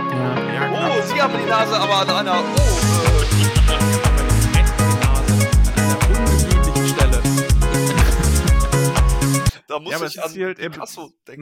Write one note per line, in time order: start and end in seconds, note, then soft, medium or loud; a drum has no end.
0.00 2.29 C#3 medium
0.00 2.30 F3 medium
0.00 2.29 G#3 medium
0.00 0.10 C#4 medium
0.00 0.59 F4 medium
0.00 2.29 G#4 medium
0.00 0.22 C#5 medium
0.12 0.23 G#5 medium
0.24 0.35 G#4 medium
0.36 0.48 G#3 medium
0.36 0.48 C#4 medium
0.36 0.48 F4 medium
0.36 0.48 A#4 loud
0.49 0.60 G#5 medium
0.61 0.90 G#3 medium
0.61 0.90 C#4 medium
0.61 2.31 D#4 medium
0.61 0.90 F4 medium
0.61 0.77 G#4 medium
0.61 0.90 C#5 medium
0.85 1.02 C#5 medium
0.85 0.96 G#5 medium
0.98 1.09 G#4 medium
1.10 1.18 B4 medium
1.22 1.40 G#3 medium
1.22 1.40 C#4 medium
1.22 1.40 F4 medium
1.22 1.40 C#5 medium
1.22 1.33 G#5 medium
1.34 1.45 G#4 medium
1.47 1.58 C#4 medium
1.47 1.64 C#5 medium
1.59 1.82 G#3 medium
1.59 1.83 C#4 medium
1.59 1.83 F4 medium
1.59 1.83 C#5 medium
1.59 1.70 G#5 loud
1.83 1.95 C#4 medium
1.83 1.92 D#5 medium
2.08 2.20 G#3 medium
2.08 2.20 C#4 medium
2.08 2.20 F4 medium
2.08 2.19 G#4 medium
2.08 2.17 C#5 medium
2.08 2.20 C#5 medium
2.20 2.31 C#4 medium
2.32 2.56 B2 medium
2.32 2.52 G#3 medium
2.32 2.56 G#3 medium
2.32 2.57 A#3 medium
2.32 2.52 B3 medium
2.32 2.53 D#4 medium
2.32 2.56 D#4 medium
2.32 2.56 G#4 medium
2.32 2.53 A#4 medium
2.32 2.41 B4 medium
2.45 2.56 A#4 medium
2.57 2.73 G#1 loud
2.57 6.47 B2 medium
2.57 9.49 G#3 medium
2.57 3.04 B3 medium
2.57 6.47 B3 medium
2.57 6.47 D#4 medium
2.57 3.04 D#4 medium
2.57 6.47 G#4 loud
2.57 3.04 G#4 medium
2.57 3.04 A#4 medium
2.57 2.74 B4 loud
2.57 3.05 D#5 medium
2.57 kick loud
2.57 closed hi-hat medium
2.57 crash loud
2.57 downlifter medium
2.57 shaker medium
2.70 closed hi-hat medium
2.70 shaker medium
2.82 2.98 G#2 loud
2.82 2.99 G#4 medium
2.82 open hi-hat medium
2.82 shaker medium
2.94 closed hi-hat medium
2.94 shaker medium
3.06 3.23 G#1 loud
3.06 3.15 G#4 medium
3.06 kick loud
3.06 clap loud
3.06 closed hi-hat medium
3.06 shaker medium
3.19 closed hi-hat medium
3.19 shaker medium
3.31 3.47 G#2 loud
3.31 open hi-hat medium
3.31 shaker soft
3.44 3.52 A#4 medium
3.44 closed hi-hat medium
3.44 shaker medium
3.56 3.72 G#1 loud
3.56 kick loud
3.56 closed hi-hat medium
3.56 shaker medium
3.68 3.86 B3 medium
3.68 3.86 D#4 medium
3.68 3.86 G#4 medium
3.68 3.86 A#4 medium
3.68 3.86 D#5 loud
3.68 closed hi-hat soft
3.68 shaker medium
3.80 3.96 G#2 loud
3.80 4.15 B4 medium
3.80 open hi-hat medium
3.80 shaker medium
3.93 closed hi-hat medium
3.93 shaker medium
4.05 4.21 G#1 loud
4.05 4.28 B3 medium
4.05 4.29 D#4 medium
4.05 4.29 G#4 medium
4.05 4.29 A#4 medium
4.05 4.29 D#5 medium
4.05 kick loud
4.05 clap loud
4.05 closed hi-hat medium
4.05 shaker medium
4.17 closed hi-hat medium
4.17 shaker medium
4.30 4.46 A1 medium
4.30 open hi-hat medium
4.30 shaker medium
4.42 closed hi-hat medium
4.42 shaker medium
4.54 4.70 G#1 loud
4.54 4.71 G#4 loud
4.54 4.60 A#4 soft
4.54 4.60 D#5 medium
4.54 kick loud
4.54 closed hi-hat medium
4.54 shaker medium
4.66 4.72 A#4 soft
4.66 4.73 D#5 medium
4.66 closed hi-hat medium
4.66 shaker medium
4.78 4.95 G#2 loud
4.78 5.26 B3 medium
4.78 5.26 D#4 medium
4.78 5.26 G#4 medium
4.78 5.26 A#4 medium
4.78 4.96 B4 loud
4.78 5.26 D#5 medium
4.78 open hi-hat medium
4.78 shaker medium
4.91 closed hi-hat medium
4.91 shaker medium
5.03 5.20 G#1 loud
5.03 5.12 A#4 medium
5.03 kick loud
5.03 clap loud
5.03 closed hi-hat medium
5.03 shaker medium
5.15 closed hi-hat medium
5.15 shaker medium
5.28 5.44 G#2 loud
5.28 open hi-hat medium
5.28 shaker medium
5.40 5.49 C#5 medium
5.40 closed hi-hat medium
5.40 shaker medium
5.53 5.69 G#1 loud
5.53 kick loud
5.53 closed hi-hat medium
5.53 shaker medium
5.65 closed hi-hat medium
5.65 shaker medium
5.77 5.93 G#2 loud
5.77 5.95 B3 medium
5.77 5.95 D#4 medium
5.77 5.95 G#4 medium
5.77 5.95 A#4 medium
5.77 5.94 B4 medium
5.77 5.95 D#5 loud
5.77 open hi-hat medium
5.77 shaker medium
5.90 closed hi-hat medium
5.90 shaker medium
6.02 6.18 G#1 loud
6.02 6.37 B4 medium
6.02 kick loud
6.02 clap loud
6.02 closed hi-hat medium
6.02 shaker medium
6.14 6.26 B3 medium
6.14 6.26 D#4 medium
6.14 6.26 G#4 medium
6.14 6.26 A#4 medium
6.14 6.26 D#5 medium
6.14 closed hi-hat medium
6.14 shaker medium
6.26 6.42 D2 medium
6.26 open hi-hat medium
6.26 shaker medium
6.38 6.44 A#4 soft
6.38 6.45 D#5 medium
6.38 closed hi-hat medium
6.38 shaker medium
6.51 6.67 C#2 loud
6.51 9.49 C#3 medium
6.51 9.49 F3 medium
6.51 6.98 F4 medium
6.51 9.49 F4 medium
6.51 6.98 G#4 medium
6.51 9.49 G#4 medium
6.51 6.68 C#5 loud
6.51 6.98 C#5 medium
6.51 kick loud
6.51 closed hi-hat medium
6.51 shaker medium
6.64 closed hi-hat medium
6.64 shaker medium
6.75 6.91 C#3 loud
6.75 6.92 G#4 medium
6.75 open hi-hat medium
6.75 shaker medium
6.88 closed hi-hat medium
6.88 shaker medium
7.00 7.16 C#2 loud
7.00 7.08 D#5 medium
7.00 kick loud
7.00 clap loud
7.00 closed hi-hat medium
7.00 shaker medium
7.13 closed hi-hat medium
7.13 shaker medium
7.25 7.41 C#3 loud
7.25 open hi-hat medium
7.25 shaker soft
7.37 7.46 C#5 medium
7.37 closed hi-hat medium
7.37 shaker medium
7.50 7.66 C#2 loud
7.50 kick loud
7.50 closed hi-hat medium
7.50 shaker medium
7.61 7.79 F4 medium
7.61 7.79 G#4 medium
7.61 7.79 B4 loud
7.61 closed hi-hat medium
7.61 shaker medium
7.74 7.90 C#3 loud
7.74 8.09 B4 medium
7.74 open hi-hat medium
7.74 shaker medium
7.87 closed hi-hat medium
7.87 shaker medium
7.98 8.15 C#2 loud
7.98 8.22 F4 medium
7.98 8.22 G#4 medium
7.98 8.22 A#4 loud
7.98 kick loud
7.98 clap loud
7.98 closed hi-hat medium
7.98 shaker medium
8.11 closed hi-hat medium
8.11 shaker medium
8.23 8.39 D2 medium
8.23 open hi-hat medium
8.23 shaker medium
8.36 closed hi-hat medium
8.36 shaker medium
8.47 8.64 C#2 loud
8.47 8.53 G#4 soft
8.47 8.54 C#5 soft
8.47 8.65 C#5 loud
8.47 kick loud
8.47 closed hi-hat medium
8.47 shaker medium
8.60 8.66 G#4 soft
8.60 8.66 C#5 medium
8.60 closed hi-hat medium
8.60 shaker medium
8.72 8.88 C#3 loud
8.72 9.19 F4 medium
8.72 9.19 G#4 medium
8.72 9.19 B4 medium
8.72 8.89 B4 medium
8.72 open hi-hat medium
8.72 shaker medium
8.85 closed hi-hat medium
8.85 shaker medium
8.97 9.13 C#2 loud
8.97 9.05 C#5 medium
8.97 kick loud
8.97 clap loud
8.97 closed hi-hat medium
8.97 shaker medium
9.09 closed hi-hat medium
9.09 shaker medium
9.22 9.38 C#3 loud
9.22 open hi-hat medium
9.22 shaker medium
9.34 9.49 C#5 medium
9.34 closed hi-hat medium
9.34 shaker medium
9.46 9.49 C#2 loud
9.46 kick loud
9.46 closed hi-hat medium
9.46 shaker medium